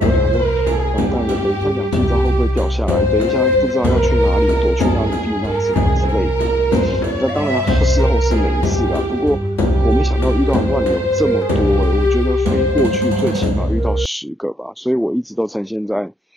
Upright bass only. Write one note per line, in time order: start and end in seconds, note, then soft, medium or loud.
0.03 0.94 C2 loud
0.97 1.57 G2 medium
1.61 1.91 G2 medium
1.93 2.84 C2 loud
2.89 3.49 G2 medium
3.52 3.82 G2 medium
3.83 4.75 C2 loud
4.80 5.40 G2 medium
5.43 5.73 G2 medium
5.75 6.67 C2 medium
6.72 7.32 G2 medium
7.35 7.65 G2 medium
7.66 8.59 C2 loud
8.62 9.22 G2 medium
9.26 9.56 G2 medium
9.59 10.50 C2 loud
10.54 11.14 G2 medium
11.19 11.48 G2 medium
11.51 12.42 C2 loud
12.46 13.06 G2 medium
13.10 13.40 G2 medium
13.41 14.06 C2 medium